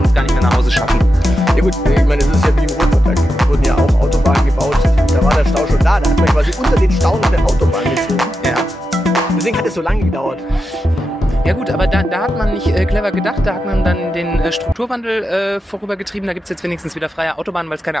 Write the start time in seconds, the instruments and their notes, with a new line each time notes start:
Already playing: analog synth pad D4 B4 E5 G5
0.05 kick, shaker
0.17 synth arpeggio sound E5, low conga, shaker
0.29 analog synth bass E1, synth arpeggio sound E4, closed hi-hat, shaker
0.41 analog synth bass E2, closed hi-hat, high tom, shaker
0.53 kick, clap, shaker
0.65 shaker
0.77 synth arpeggio sound E5, closed hi-hat, low conga, shaker
0.89 analog synth bass D1, synth arpeggio sound E4, clap, shaker
1.00 kick, shaker
1.14 analog synth bass E2, shaker
1.25 analog synth bass B1, synth arpeggio sound E4, closed hi-hat, high tom, shaker
1.37 high tom, shaker
1.48 synth arpeggio sound E4, kick, clap, shaker
1.62 high tom, shaker
1.73 closed hi-hat, shaker
1.86 analog synth bass E1, synth arpeggio sound D4, low conga, shaker
1.97 synth arpeggio sound E4, kick, shaker
2.10 shaker
2.21 analog synth bass E1, closed hi-hat, shaker
2.34 analog synth bass E2, closed hi-hat, high tom, shaker
2.44 synth arpeggio sound E4, kick, clap, shaker
2.58 synth arpeggio sound E4, shaker
2.69 closed hi-hat, shaker
2.81 analog synth bass D1, clap, shaker
2.92 kick, shaker
3.06 synth arpeggio sound E4, high tom, shaker
3.17 analog synth bass E2, synth arpeggio sound E4, closed hi-hat, shaker
3.30 low conga, shaker
3.41 kick, clap, shaker
3.53 analog synth bass E1, low conga, shaker
3.64 analog synth bass E1, synth arpeggio sound E4, closed hi-hat, shaker
3.78 analog synth bass E2, synth arpeggio sound E4, low conga, shaker
3.89 kick, shaker
4.02 low conga, shaker
4.13 analog synth bass E1, closed hi-hat, shaker
4.26 analog synth bass E2, synth arpeggio sound E4, closed hi-hat, high tom, shaker
4.37 synth arpeggio sound E4, kick, clap, shaker
4.50 shaker
4.61 closed hi-hat, low conga, shaker
4.74 analog synth bass D1, clap, shaker
4.85 synth arpeggio sound E4, kick, shaker
4.98 analog synth bass E2, synth arpeggio sound E4, shaker
5.09 analog synth bass E2, closed hi-hat, shaker
5.21 analog synth bass E1, high tom, shaker
5.33 kick, clap, shaker
5.46 synth arpeggio sound E4, high tom, shaker
5.57 synth arpeggio sound E4, closed hi-hat, shaker
5.70 analog synth bass D1, low conga, shaker
5.81 kick, shaker
5.94 shaker
6.05 analog synth bass E1, synth arpeggio sound E4, closed hi-hat, shaker
6.17 analog synth bass E2, synth arpeggio sound E4, closed hi-hat, high tom, shaker
6.29 kick, clap, shaker
6.41 shaker
6.52 closed hi-hat, shaker
6.66 analog synth bass D1, synth arpeggio sound E4, clap, shaker
6.77 synth arpeggio sound E4, kick, shaker
6.90 high tom, shaker
7.01 analog synth bass E2, closed hi-hat, shaker
7.14 low conga, shaker
7.24 synth arpeggio sound E4, kick, clap, shaker
7.37 analog synth bass E1, synth arpeggio sound E4, low conga, shaker
7.48 analog synth bass E1, closed hi-hat, shaker
7.61 analog synth bass E2, low conga, shaker
7.73 shaker
7.86 synth arpeggio sound E4, low conga, shaker
7.97 synth arpeggio sound E4, closed hi-hat, shaker
8.09 closed hi-hat, high tom, shaker
8.20 clap, shaker
8.34 closed hi-hat, shaker
8.45 synth arpeggio sound E4, closed hi-hat, low conga, shaker
8.58 synth arpeggio sound E4, clap, shaker
8.69 shaker
8.82 shaker
8.92 synth arpeggio sound E5, closed hi-hat, high tom, shaker
9.05 synth arpeggio sound E4, high tom, shaker
9.16 synth arpeggio sound E4, clap, shaker
9.30 high tom, shaker
9.41 closed hi-hat, shaker
9.54 synth arpeggio sound B4, low conga, shaker
9.65 analog synth pad D4, synth arpeggio sound E4
9.81 analog synth pad E5
9.89 analog synth bass E1
9.94 analog synth pad B4 G5
10.02 analog synth bass E2, high tom
10.13 synth arpeggio sound E4
10.26 synth arpeggio sound E4
10.50 analog synth bass D1
10.74 synth arpeggio sound E4
10.85 analog synth bass E2, synth arpeggio sound E4
10.98 low conga
11.22 analog synth bass E1, low conga
11.33 analog synth bass E1, synth arpeggio sound E4
11.46 analog synth bass E2, synth arpeggio sound E4, low conga
11.70 low conga
11.81 analog synth bass E1
11.94 analog synth bass E2, synth arpeggio sound E4, high tom
12.05 synth arpeggio sound E4
12.29 low conga
12.42 analog synth bass D1
12.53 synth arpeggio sound E4
12.66 analog synth bass E2, synth arpeggio sound E4
12.77 analog synth bass E2
12.90 analog synth bass E1
13.14 synth arpeggio sound E4, high tom
13.25 synth arpeggio sound E4
13.38 analog synth bass D1, low conga
13.73 analog synth bass E1, synth arpeggio sound E4
13.86 analog synth bass E2, synth arpeggio sound E4, high tom
14.34 analog synth bass D1, synth arpeggio sound E4
14.45 synth arpeggio sound E4
14.69 analog synth bass E2